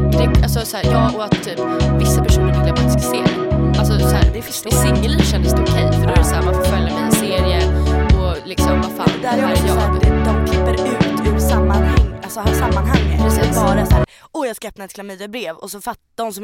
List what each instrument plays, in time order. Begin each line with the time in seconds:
Already playing: slap bass C#2
0.11 analog polysynth B3 E4 F#4 D#5, closed hi-hat
0.35 slap bass C#2, kick, closed hi-hat
0.61 closed hi-hat
0.83 slap bass C#2, analog polysynth B3 E4 F#4 D#5, closed hi-hat
1.09 closed hi-hat
1.31 snare, closed hi-hat
1.56 analog polysynth B3 E4 F#4 D#5, closed hi-hat
1.80 slap bass C#2, closed hi-hat
2.05 closed hi-hat
2.28 slap bass C#2, analog polysynth B3 E4 F#4 D#5, kick, closed hi-hat
2.54 closed hi-hat
2.76 slap bass C#2, closed hi-hat
3.01 analog polysynth B3 E4 F#4 D#5, closed hi-hat
3.26 snare, closed hi-hat
3.50 slap bass C#2, closed hi-hat
3.74 closed hi-hat
3.98 analog polysynth B3 E4 F#4 D#5, closed hi-hat
4.22 kick, closed hi-hat
4.47 closed hi-hat
4.70 slap bass C#2, analog polysynth B3 E4 F#4 D#5, closed hi-hat
4.95 slap bass C#2, closed hi-hat
5.19 snare, closed hi-hat
5.43 analog polysynth B3 E4 F#4 D#5, closed hi-hat
5.66 slap bass G#1, closed hi-hat
5.92 closed hi-hat
6.15 slap bass D2, analog polysynth A3 D4 F#4 C#5, kick, closed hi-hat
6.41 closed hi-hat
6.64 slap bass D2, closed hi-hat
6.88 analog polysynth A3 D4 F#4 C#5, closed hi-hat
7.13 snare, closed hi-hat
7.38 slap bass D2, closed hi-hat
7.61 closed hi-hat
7.85 analog polysynth A3 D4 F#4 C#5, closed hi-hat
8.09 slap bass D2, kick, closed hi-hat
8.35 closed hi-hat
8.57 slap bass D2, analog polysynth A3 D4 F#4 C#5, closed hi-hat
8.83 closed hi-hat
9.07 snare, closed hi-hat
9.30 analog polysynth A3 D4 F#4 C#5, closed hi-hat
9.55 slap bass D2, closed hi-hat
9.80 closed hi-hat
10.03 slap bass D2, analog polysynth A3 D4 F#4 C#5, kick, closed hi-hat
10.28 closed hi-hat
10.52 slap bass D2, closed hi-hat
10.76 analog polysynth A3 D4 F#4 C#5, closed hi-hat
11.00 snare, closed hi-hat
11.25 slap bass D2, closed hi-hat
11.49 closed hi-hat
11.72 analog polysynth A3 D4 F#4 C#5, closed hi-hat
11.97 kick, closed hi-hat
12.22 closed hi-hat
12.45 slap bass D2, analog polysynth A3 D4 F#4 C#5, closed hi-hat
12.70 slap bass D2, closed hi-hat
12.94 snare, closed hi-hat
13.18 analog polysynth A3 D4 F#4 C#5, closed hi-hat
13.41 slap bass A1, closed hi-hat
13.67 closed hi-hat
13.89 slap bass C#2, analog polysynth B3 E4 F#4 D#5, kick, closed hi-hat